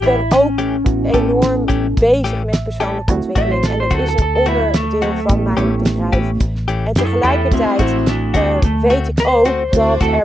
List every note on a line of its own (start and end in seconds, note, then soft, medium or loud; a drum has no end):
0.00 0.82 A1 medium
0.00 0.20 E3 medium
0.00 0.20 A3 medium
0.00 0.20 C#4 medium
0.00 0.20 G4 medium
0.00 closed hi-hat medium
0.06 0.32 E4 medium
0.31 1.95 C#4 medium
0.31 snare loud
0.31 closed hi-hat medium
0.58 0.76 E3 medium
0.58 0.76 A3 medium
0.58 0.76 C#4 medium
0.58 0.75 G4 medium
0.58 closed hi-hat medium
0.85 1.12 A1 medium
0.85 1.07 B3 medium
0.85 1.07 C#4 medium
0.85 1.08 E4 medium
0.85 1.08 F#4 medium
0.85 kick loud
0.85 closed hi-hat medium
1.12 1.66 A1 medium
1.12 1.32 E3 medium
1.12 1.31 A3 medium
1.12 1.99 B3 medium
1.12 2.00 C#4 medium
1.12 1.31 C#4 medium
1.12 2.00 E4 medium
1.12 1.31 G4 medium
1.12 2.00 A4 medium
1.12 kick medium
1.12 closed hi-hat medium
1.42 snare loud
1.42 closed hi-hat medium
1.68 1.95 A1 medium
1.68 1.87 E3 medium
1.68 1.86 A3 medium
1.68 1.86 C#4 medium
1.68 1.86 G4 medium
1.68 kick medium
1.68 closed hi-hat medium
1.97 3.08 A1 medium
1.97 kick loud
1.97 closed hi-hat medium
2.24 2.42 E3 medium
2.24 2.42 A3 medium
2.24 2.42 C#4 medium
2.24 2.41 G4 medium
2.24 closed hi-hat medium
2.53 2.79 E5 medium
2.53 snare loud
2.53 closed hi-hat medium
2.80 2.98 E3 medium
2.80 2.98 A3 medium
2.80 2.98 C#4 medium
2.80 2.97 G4 medium
2.80 3.06 A5 medium
2.80 closed hi-hat medium
3.08 3.21 D2 medium
3.08 3.30 A3 medium
3.08 3.30 C4 medium
3.08 3.30 E4 medium
3.08 3.30 F#4 medium
3.08 kick loud
3.08 closed hi-hat medium
3.22 muted fingered electric bass stroke soft
3.35 3.87 A1 medium
3.35 3.53 F#3 medium
3.35 4.22 A3 medium
3.35 3.53 A3 medium
3.35 3.53 C4 medium
3.35 4.22 C4 medium
3.35 4.22 E4 medium
3.35 3.52 F#4 medium
3.35 4.23 F#4 medium
3.35 3.51 E5 loud
3.35 kick medium
3.35 closed hi-hat medium
3.51 3.65 C5 medium
3.63 3.78 A4 medium
3.63 snare loud
3.63 closed hi-hat medium
3.80 3.95 C5 medium
3.90 4.16 D2 medium
3.90 4.09 F#3 medium
3.90 4.08 A3 medium
3.90 4.08 C4 medium
3.90 4.08 F#4 medium
3.90 kick medium
3.90 closed hi-hat medium
3.95 4.07 A4 medium
4.09 4.20 A4 medium
4.18 5.26 D2 medium
4.18 kick loud
4.18 closed hi-hat medium
4.22 4.34 A4 medium
4.35 4.48 A4 medium
4.46 4.64 F#3 medium
4.46 4.64 A3 medium
4.46 4.63 C4 medium
4.46 4.74 E4 medium
4.46 4.63 F#4 medium
4.46 closed hi-hat medium
4.74 6.37 A3 medium
4.74 snare loud
4.74 closed hi-hat medium
5.02 5.20 F#3 medium
5.02 5.19 A3 medium
5.02 5.19 C4 medium
5.02 5.19 F#4 medium
5.02 closed hi-hat medium
5.29 5.55 A1 medium
5.29 5.51 B3 medium
5.29 5.51 C#4 medium
5.29 5.51 E4 medium
5.29 5.52 G4 medium
5.29 kick loud
5.29 closed hi-hat medium
5.57 6.09 A1 medium
5.57 5.75 E3 medium
5.57 5.75 A3 medium
5.57 6.43 B3 medium
5.57 6.43 C#4 medium
5.57 5.74 C#4 medium
5.57 6.44 E4 medium
5.57 5.74 G4 medium
5.57 6.44 G4 medium
5.57 closed hi-hat medium
5.85 snare loud
5.85 closed hi-hat medium
6.13 6.38 A1 medium
6.13 6.30 E3 medium
6.13 6.30 A3 medium
6.13 6.30 C#4 medium
6.13 6.30 G4 medium
6.13 kick medium
6.13 closed hi-hat medium
6.40 6.95 A1 loud
6.40 kick loud
6.40 closed hi-hat medium
6.55 snare soft
6.68 6.86 E3 medium
6.68 6.86 A3 medium
6.68 6.85 C#4 medium
6.68 6.85 G4 medium
6.68 closed hi-hat medium
6.95 7.21 F#2 medium
6.95 7.25 E4 medium
6.95 7.24 A4 medium
6.95 snare loud
6.95 closed hi-hat medium
7.23 7.52 E2 medium
7.23 7.41 E3 medium
7.23 7.41 A3 medium
7.23 7.41 C#4 medium
7.23 7.51 E4 medium
7.23 7.40 G4 medium
7.23 7.52 A4 medium
7.23 closed hi-hat medium
7.50 7.64 D2 medium
7.50 7.73 A3 medium
7.50 7.73 C4 medium
7.50 7.78 C4 medium
7.50 8.07 D4 medium
7.50 7.73 E4 medium
7.50 7.80 E4 medium
7.50 8.07 F#4 medium
7.50 7.74 F#4 medium
7.50 8.07 C5 medium
7.50 kick loud
7.50 closed hi-hat medium
7.65 muted fingered electric bass stroke soft
7.79 8.31 A1 medium
7.79 8.65 A3 medium
7.79 7.97 A3 medium
7.79 8.65 C4 medium
7.79 7.96 C4 medium
7.79 8.06 C4 medium
7.79 8.65 E4 medium
7.79 8.07 E4 medium
7.79 7.96 F#4 medium
7.79 8.66 F#4 medium
7.79 kick medium
7.79 closed hi-hat medium
8.06 8.34 A3 medium
8.06 8.35 D4 medium
8.06 snare loud
8.06 closed hi-hat medium
8.34 8.60 D2 medium
8.34 8.52 A3 medium
8.34 8.61 A3 medium
8.34 8.51 C4 medium
8.34 8.63 D4 medium
8.34 8.51 F#4 medium
8.34 kick medium
8.34 closed hi-hat medium
8.62 9.69 D2 medium
8.62 8.90 A3 medium
8.62 kick loud
8.62 closed hi-hat medium
8.90 9.08 A3 medium
8.90 9.07 C4 medium
8.90 9.07 F#4 medium
8.90 closed hi-hat medium
9.17 9.99 C5 loud
9.17 snare loud
9.17 closed hi-hat medium
9.44 9.63 A3 medium
9.44 9.63 C4 medium
9.44 9.59 D4 medium
9.44 9.59 F#4 medium
9.44 9.62 F#4 medium
9.44 9.59 C5 medium
9.44 closed hi-hat medium
9.71 9.98 D2 medium
9.71 9.94 A3 medium
9.71 9.95 C4 medium
9.71 10.22 D4 medium
9.71 9.95 E4 medium
9.71 10.22 F#4 medium
9.71 10.22 D5 medium
9.71 kick loud
9.71 closed hi-hat medium
9.75 9.96 F#4 medium
10.00 10.22 D2 medium
10.00 10.22 A3 medium
10.00 10.18 A3 medium
10.00 10.22 C4 medium
10.00 10.18 C4 medium
10.00 10.22 E4 medium
10.00 10.18 F#4 medium
10.00 10.22 F#4 medium
10.00 10.22 A4 medium
10.00 kick medium
10.00 closed hi-hat medium